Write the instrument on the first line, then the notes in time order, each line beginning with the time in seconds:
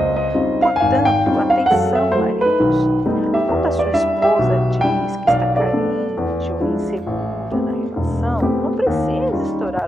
grand piano
Already playing: C#2 C5 D#5
0.16 D#5
0.34 G3 C4 C#4 D#4 F4
0.62 F5
0.76 G#5
0.80 G#1 F5
1.05 G5
1.26 G3 C4 C#4 D#4 F4
1.50 F5
1.66 F#5
1.70 F#2 A4
1.95 E5
2.12 F#3 A3 C5
2.16 E4
2.41 B4
2.45 D#4
2.60 B1 D#3
3.05 G3 A3 B3 D#4
3.34 G4 E5
3.49 E2
3.79 D5
3.93 G3 D4 E4 E5
4.22 G4 E5
4.39 B1 B2
4.81 G3 D4 E4 G5
5.27 B1 D5 F5
5.57 A4 D5
5.73 A3 B3 D4
6.17 E2
6.60 F3 G#3 D4 E4
7.07 A1
7.51 A3 B3 C4 G4
7.96 E1
8.41 A3 B3 C4 G4
8.87 D#2
9.32 G3 C#4 D#4 F4